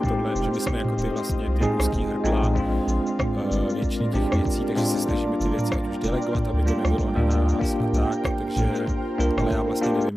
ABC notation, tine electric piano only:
X:1
M:4/4
L:1/16
Q:"Swing 16ths" 1/4=95
K:Fdor
V:1 name="Tine electric piano"
[A,CEG]8- [A,CEG]2 [A,CEA]4 [A,CEF]2 | [A,CDF]8- [A,CDF]2 [A,CDG]4 [A,CDF]2 | [G,B,DF]8- [G,B,DF]2 [G,B,DF]3 [G,B,DF]3 | [B,DFG]8- [B,DFG]2 [B,DFB]4 [B,DFG]2 |]